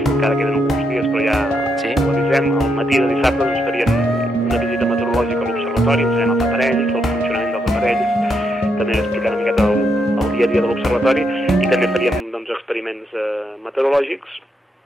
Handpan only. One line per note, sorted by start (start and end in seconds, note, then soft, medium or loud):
0.00 0.14 D#4 medium
0.06 1.07 C#3 medium
0.06 0.38 C#4 medium
0.23 0.70 F5 medium
0.55 0.87 C#4 medium
0.70 1.19 G5 medium
1.02 1.34 C#4 medium
1.20 1.66 C#5 medium
1.51 1.82 F5 medium
1.66 2.14 G5 medium
1.97 2.98 C#3 medium
1.97 2.28 C#4 medium
2.14 2.60 F5 medium
2.46 2.77 C#4 medium
2.61 3.09 G5 medium
2.92 3.24 C#4 medium
2.92 3.39 F5 medium
3.09 3.56 C#5 medium
3.40 3.72 F5 medium
3.55 4.04 G5 medium
3.86 4.88 A#2 medium
3.86 4.18 A#3 medium
4.04 4.50 D#5 medium
4.35 4.67 A#3 medium
4.50 4.99 F5 medium
4.81 5.13 A#3 medium
4.81 5.29 D#5 medium
4.99 5.45 A#4 medium
5.31 5.62 D#5 medium
5.46 5.94 G5 medium
5.77 6.78 A#2 medium
5.77 6.09 A#3 medium
5.94 6.41 D#5 medium
6.26 6.57 A#3 medium
6.41 6.89 F5 medium
6.72 7.04 A#3 medium
6.72 7.19 D#5 medium
6.89 7.36 A#4 medium
7.21 7.53 D#5 medium
7.35 7.84 G5 medium
7.66 7.99 G#3 medium
7.84 8.31 C#5 medium
8.16 8.48 G#3 medium
8.31 8.80 D#5 medium
8.62 8.94 G#3 medium
8.62 9.11 C#5 medium
8.80 9.26 G#4 medium
9.12 9.44 C#5 medium
9.27 9.75 F5 medium
9.58 10.06 G#3 loud
9.75 10.22 C#4 medium
10.07 10.39 G#3 medium
10.22 10.71 D#5 medium
10.54 10.86 G#3 medium
10.54 11.03 C#5 medium
10.71 11.17 G#4 medium
11.02 11.34 C#4 medium
11.17 11.66 F5 medium
11.48 12.20 F#3 loud
11.48 11.80 F4 medium
11.65 12.11 G5 medium
11.97 12.20 F4 medium
12.12 12.20 G5 medium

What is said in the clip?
encara queden alguns dies però ja Sí. ho avisem, al matí de dissabte doncs, faríem una visita meteorològica a l'observatori, ensenyant els aparells, el funcionament dels aparells, també explicant una miqueta el, el dia a dia de l'observatori i també faríem doncs, experiments eh, meteorològics